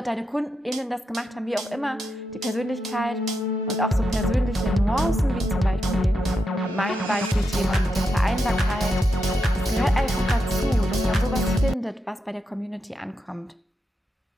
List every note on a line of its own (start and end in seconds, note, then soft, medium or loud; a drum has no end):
0.51 6.47 A3 medium
0.51 6.47 A4 medium
0.72 open hi-hat loud
1.15 open hi-hat medium
1.57 open hi-hat loud
2.00 open hi-hat medium
2.42 open hi-hat loud
2.85 open hi-hat medium
3.27 open hi-hat loud
3.70 open hi-hat loud
3.91 4.01 F#3 medium
3.91 kick loud
4.02 4.09 F#1 medium
4.02 4.11 F#3 loud
4.13 4.19 F#1 loud
4.13 open hi-hat loud
4.23 4.30 F#1 medium
4.23 4.33 F#3 medium
4.34 4.43 F#3 loud
4.34 kick loud
4.45 4.51 F#1 medium
4.55 4.62 F#1 loud
4.55 4.65 F#3 medium
4.55 open hi-hat medium
4.66 4.72 F#1 medium
4.66 4.75 F#3 loud
4.76 kick loud
4.87 4.94 F#1 medium
4.87 4.96 F#3 medium
4.98 5.04 F#1 medium
4.98 5.07 F#3 loud
4.98 open hi-hat loud
5.08 5.15 F#1 medium
5.19 5.28 F#3 medium
5.19 kick loud
5.30 5.36 G1 medium
5.30 5.39 F#3 loud
5.40 5.47 F#1 loud
5.40 open hi-hat loud
5.51 5.58 F#1 medium
5.51 5.60 F#3 medium
5.62 5.71 F#3 loud
5.62 kick loud
5.72 5.79 F#1 medium
5.83 5.89 F#1 loud
5.83 5.92 F#3 medium
5.83 open hi-hat loud
5.93 6.00 F#1 medium
5.93 6.03 F#3 loud
6.04 kick loud
6.15 6.21 A1 medium
6.15 6.24 F#3 medium
6.25 6.32 A1 loud
6.25 6.35 F#3 loud
6.25 open hi-hat medium
6.36 6.43 A1 medium
6.47 6.56 F#3 medium
6.47 reverse cymbal medium
6.57 6.67 F#3 loud
6.79 6.82 F#3 medium
6.89 6.93 F#4 medium
7.00 7.06 F#3 medium
7.10 7.14 A3 medium
7.21 7.25 G3 medium
7.32 7.41 F#3 loud
7.32 11.73 A3 medium
7.32 11.73 F#4 medium
7.32 11.73 A4 medium
7.32 kick loud
7.32 closed hi-hat loud
7.32 crash loud
7.32 tambourine medium
7.42 7.49 F#1 medium
7.42 closed hi-hat medium
7.42 tambourine soft
7.52 7.60 F#1 loud
7.52 7.62 F#3 medium
7.52 open hi-hat loud
7.52 tambourine medium
7.58 11.73 C#5 medium
7.64 7.70 F#1 medium
7.64 7.73 F#3 loud
7.64 closed hi-hat medium
7.64 tambourine soft
7.74 kick loud
7.74 clap loud
7.74 closed hi-hat medium
7.74 tambourine medium
7.83 7.92 F#1 medium
7.83 7.94 F#3 medium
7.83 11.37 F#5 medium
7.83 closed hi-hat medium
7.83 tambourine soft
7.95 8.02 F#1 loud
7.95 8.05 F#3 loud
7.95 open hi-hat medium
7.95 tambourine loud
8.06 8.13 F#1 medium
8.06 closed hi-hat medium
8.06 tambourine soft
8.17 8.26 F#3 medium
8.17 kick loud
8.17 closed hi-hat loud
8.17 tambourine medium
8.27 8.34 F#1 medium
8.27 8.37 F#3 loud
8.27 closed hi-hat medium
8.27 tambourine soft
8.38 8.45 F#1 loud
8.38 open hi-hat loud
8.38 tambourine medium
8.48 8.55 F#1 medium
8.48 8.58 F#3 medium
8.48 closed hi-hat medium
8.48 tambourine soft
8.59 8.69 F#3 loud
8.59 kick loud
8.59 clap loud
8.59 closed hi-hat medium
8.59 tambourine medium
8.70 8.77 G1 medium
8.70 clap soft
8.70 closed hi-hat medium
8.70 tambourine soft
8.81 8.87 F#1 loud
8.81 8.90 F#3 medium
8.81 open hi-hat medium
8.81 tambourine medium
8.91 8.98 F#1 medium
8.91 9.01 F#3 loud
8.91 closed hi-hat medium
8.91 tambourine soft
9.02 kick loud
9.02 closed hi-hat medium
9.02 tambourine medium
9.13 9.19 F#1 medium
9.13 9.22 F#3 medium
9.13 closed hi-hat medium
9.13 tambourine soft
9.23 9.30 F#1 loud
9.23 9.33 F#3 loud
9.23 open hi-hat loud
9.23 tambourine medium
9.34 9.40 F#1 medium
9.34 closed hi-hat medium
9.34 tambourine soft
9.44 9.54 F#3 medium
9.44 kick loud
9.44 clap loud
9.44 closed hi-hat medium
9.44 tambourine medium
9.55 9.62 A1 medium
9.55 9.65 F#3 loud
9.55 closed hi-hat medium
9.55 tambourine soft
9.65 9.72 A1 loud
9.65 open hi-hat medium
9.65 tambourine loud
9.76 9.83 A1 medium
9.76 9.86 F#3 medium
9.76 closed hi-hat medium
9.76 tambourine soft
9.87 9.97 F#3 loud
9.87 kick loud
9.87 closed hi-hat medium
9.87 tambourine soft
9.97 10.04 E1 medium
9.97 clap soft
9.97 closed hi-hat medium
9.97 tambourine soft
10.08 10.15 E1 loud
10.08 10.18 F#3 medium
10.08 open hi-hat loud
10.08 tambourine loud
10.19 10.26 E1 medium
10.19 10.28 F#3 loud
10.19 closed hi-hat medium
10.19 tambourine soft
10.30 kick loud
10.30 clap loud
10.30 closed hi-hat loud
10.30 tambourine medium
10.40 10.47 F#1 medium
10.40 10.50 F#3 medium
10.40 closed hi-hat medium
10.40 tambourine soft
10.51 10.58 F#1 loud
10.51 10.60 F#3 loud
10.51 open hi-hat medium
10.51 tambourine medium
10.61 10.68 F#1 medium
10.61 closed hi-hat medium
10.61 tambourine soft
10.72 10.82 F#3 medium
10.72 kick loud
10.72 closed hi-hat medium
10.72 tambourine medium
10.83 10.89 F#1 medium
10.83 10.92 F#3 loud
10.83 closed hi-hat medium
10.83 tambourine soft
10.93 11.00 F#1 loud
10.93 open hi-hat loud
10.93 tambourine loud
11.04 11.11 F#1 medium
11.04 11.14 F#3 medium
11.04 closed hi-hat medium
11.04 tambourine soft
11.15 kick loud
11.15 clap loud
11.15 closed hi-hat medium
11.15 tambourine medium
11.24 11.32 F#1 medium
11.24 11.73 E5 medium
11.24 closed hi-hat medium
11.24 tambourine soft
11.35 11.43 F#1 loud
11.35 11.45 F#3 medium
11.35 open hi-hat medium
11.35 tambourine medium
11.46 11.53 F#1 medium
11.46 11.56 F#3 loud
11.46 closed hi-hat medium
11.46 tambourine soft
11.57 kick loud
11.57 closed hi-hat medium
11.57 tambourine medium
11.68 11.73 F#1 medium
11.68 11.73 F#3 medium
11.68 closed hi-hat soft
11.68 tambourine soft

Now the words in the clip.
deine KundInnen das gemacht haben, wie auch immer. Die Persönlichkeit und auch so persönliche Nuancen, wie zum Beispiel mein Beispielthema mit der Vereinbarkeit. Das gehört einfach dazu, dass man sowas findet, was bei der Community ankommt.